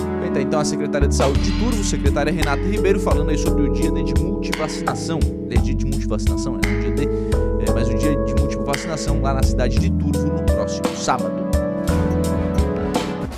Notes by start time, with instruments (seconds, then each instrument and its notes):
Already playing: fingered electric bass E2, analog synth pad D3 F#3 G#3 E4, tine electric piano G#3 D4 F#4
0.31 tine electric piano G#3 D4 F#4
0.66 fingered electric bass G#2
1.01 fingered electric bass D2
1.20 snare
1.35 fingered electric bass E1, tine electric piano F#3 G#3 D4, kick, crash
1.72 closed hi-hat
2.06 tine electric piano E4, kick, closed hi-hat
2.41 fingered electric bass F#1, tine electric piano G#4, finger snap, closed hi-hat
2.76 tine electric piano F#3 D4 G#4 A4, closed hi-hat
3.11 fingered electric bass F#1, tine electric piano B4, kick, closed hi-hat
3.45 fingered electric bass E1, tine electric piano F#3 G#3 D4 G#4, closed hi-hat
3.82 tine electric piano E4, closed hi-hat
4.16 kick, closed hi-hat
4.52 finger snap, closed hi-hat
4.87 fingered electric bass G#1, closed hi-hat
5.21 fingered electric bass E1, kick, closed hi-hat
5.56 fingered electric bass F#1, tine electric piano G#3 A3 E4, kick, closed hi-hat
5.92 closed hi-hat
6.27 tine electric piano E4, kick, closed hi-hat
6.62 fingered electric bass G#1, tine electric piano G#3 A3 E4 G#4, finger snap, closed hi-hat
6.97 tine electric piano A4, closed hi-hat
7.32 fingered electric bass E1, tine electric piano B4, kick, closed hi-hat
7.66 fingered electric bass F#1, tine electric piano G#3 A3 E4 C#5, closed hi-hat
8.03 tine electric piano C#5, closed hi-hat
8.37 kick, closed hi-hat
8.73 finger snap, closed hi-hat
9.07 fingered electric bass A1, tine electric piano G#3 A3 E4, closed hi-hat
9.42 fingered electric bass F#1, kick, closed hi-hat
9.77 fingered electric bass E2, analog synth pad D3 G#3 B3 E4, tine electric piano F#3 G#3 D4, kick, closed hi-hat
10.13 tine electric piano B4, closed hi-hat
10.48 tine electric piano D5, kick, closed hi-hat
10.84 fingered electric bass F#2, snare, closed hi-hat
11.18 tine electric piano F#3 G#3 D4 C#5, closed hi-hat
11.53 fingered electric bass D2, tine electric piano D5, kick, closed hi-hat
11.87 fingered electric bass E2, tine electric piano F#3 G#3 D4 B4, closed hi-hat
12.24 closed hi-hat
12.58 tine electric piano G#4, kick, closed hi-hat
12.94 snare, closed hi-hat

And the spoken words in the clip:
Bem, tá então a secretária de Saúde de Turvo, secretária Renata Ribeiro, falando aí sobre o dia D de multivacinação. Aliás, dia de multivacinação, né? não dia D, é, mas o dia de multivacinação lá na cidade de Turvo no próximo sábado.